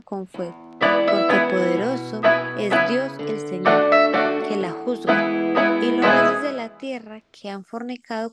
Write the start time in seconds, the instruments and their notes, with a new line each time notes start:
0.34 steel-string acoustic guitar E2
0.81 steel-string acoustic guitar E3 G#3 B3 E4, mandolin B3 E4 B4 D5 G#5, five-string banjo B3 E4
1.08 steel-string acoustic guitar B3 E4, mandolin E5
1.28 steel-string acoustic guitar E3 G#3 B3 E4, mandolin B3 E4 B4 G#5, five-string banjo B3 E4
1.76 steel-string acoustic guitar B2
2.23 steel-string acoustic guitar B2, mandolin B3 E4 B4 G#5, five-string banjo B3 E4
2.70 steel-string acoustic guitar C#3, mandolin B3 E4 B4 G#5, five-string banjo B3 E4
3.19 steel-string acoustic guitar D3
3.65 steel-string acoustic guitar D3 A3 D4 F#4, mandolin A3 F#4 D5 A5, five-string banjo A3 D4 F#4
3.92 mandolin E5
4.13 steel-string acoustic guitar D3 A3 D4 F#4, mandolin A3 F#4 D5 A5, five-string banjo A3 D4 F#4
4.39 steel-string acoustic guitar D4 F#4
4.60 steel-string acoustic guitar E2
5.07 steel-string acoustic guitar E3 G#3 B3 E4, mandolin B3 E4 B4 G#5, five-string banjo B3 E4
5.55 steel-string acoustic guitar E3 G#3 B3 E4, mandolin B3 E4 B4 G#5, five-string banjo B3 E4
6.02 steel-string acoustic guitar E2 B2 E3 G#3 B3 E4, five-string banjo G#3 B3, mandolin B3 E4 B4 E5 G#5
6.07 five-string banjo E4 G#4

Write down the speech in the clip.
con fuego, porque poderoso es Dios el Señor, que la juzga y los reyes de la tierra que han fornicado